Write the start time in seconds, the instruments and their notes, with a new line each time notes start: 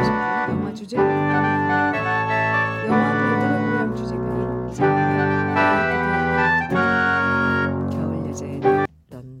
Already playing: bandoneon D4 F#4 B4
0.00 double bass B1, nylon-string guitar A3 B3 F#4
0.47 double bass F#1, nylon-string guitar B2 D3 A3 B3 F#4
0.94 double bass G1, nylon-string guitar D3 G3 B3 G4, bandoneon D4 B4
1.09 bandoneon D5
1.29 bandoneon F#5 G5
1.43 bandoneon G5
1.69 bandoneon F#5
1.91 double bass A1, bandoneon A4 C#5 E5
2.05 bandoneon F#5
2.30 bandoneon E5
2.53 bandoneon D5
2.78 bandoneon C#5
2.87 double bass A1, nylon-string guitar D3 A3 B3 F#4
2.91 bandoneon F#4 B4 D5
3.82 double bass B1
4.78 double bass G1, nylon-string guitar B2 D3 G3 B3 G4, bandoneon G4
4.82 bandoneon D4 B4
4.96 bandoneon D5
5.18 bandoneon F#5
5.30 bandoneon G5
5.48 bandoneon F#5
5.55 bandoneon G4 B4 E5
5.74 double bass E2
5.91 bandoneon F#5
6.13 bandoneon G5
6.37 bandoneon A5
6.60 bandoneon G5
6.69 double bass F#1, nylon-string guitar C#3 F#3 A#3 C#4 F#4
6.75 bandoneon A#4 C#5 F#5
8.62 double bass G1, nylon-string guitar B2 D3 G3 B3 G4, bandoneon G4
8.66 bandoneon C#5
8.77 bandoneon D5